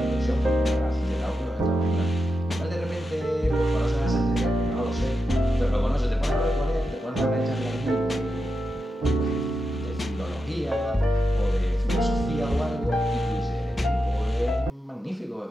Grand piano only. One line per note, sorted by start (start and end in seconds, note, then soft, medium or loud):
0.00 1.56 D#3 soft
0.00 1.59 A#3 soft
0.00 1.60 C4 soft
0.00 0.43 G4 soft
0.00 1.58 A#4 soft
0.00 0.35 D#5 medium
0.44 1.59 D#4 soft
0.44 1.60 G4 soft
0.44 3.15 C5 medium
1.60 3.45 F3 soft
1.60 3.45 A3 soft
1.60 3.45 D#4 soft
1.60 3.45 G4 soft
3.21 3.48 A4 medium
3.50 4.09 D4 soft
3.50 4.12 G4 soft
3.50 4.38 A#4 medium
4.04 7.15 F3 soft
4.04 7.17 A#3 soft
4.11 7.19 D4 soft
4.11 4.43 G4 medium
4.43 5.27 F4 soft
4.43 5.30 G4 soft
4.43 5.38 D5 medium
5.28 7.16 C4 soft
5.28 6.27 F4 soft
5.28 6.27 G4 soft
5.36 6.22 E5 medium
6.28 7.15 F4 soft
6.28 7.15 G4 medium
6.28 7.17 D5 medium
7.15 9.04 E3 soft
7.15 9.01 A3 soft
7.15 7.84 C4 soft
7.15 7.18 G4 soft
7.20 7.85 E4 soft
7.20 9.03 G4 soft
7.20 7.80 C5 medium
7.85 10.62 C4 soft
7.85 10.63 E4 soft
7.85 10.76 A4 medium
9.01 10.94 C3 soft
9.01 10.92 D3 soft
9.01 10.93 A3 soft
9.06 10.95 F#4 soft
10.72 10.99 C#5 medium
11.01 12.82 F4 soft
11.01 11.93 A#4 soft
11.01 11.96 D5 medium
11.89 14.65 F3 soft
11.89 14.70 G3 soft
11.89 14.68 A#3 soft
11.94 14.70 G4 soft
11.94 13.76 A4 soft
11.94 12.87 A#4 soft
11.98 12.90 F5 medium
12.89 14.70 A#4 soft
12.89 14.70 D5 soft
12.89 13.78 G5 medium
13.84 14.41 F5 medium
14.48 14.70 E5 medium
14.67 14.70 F3 soft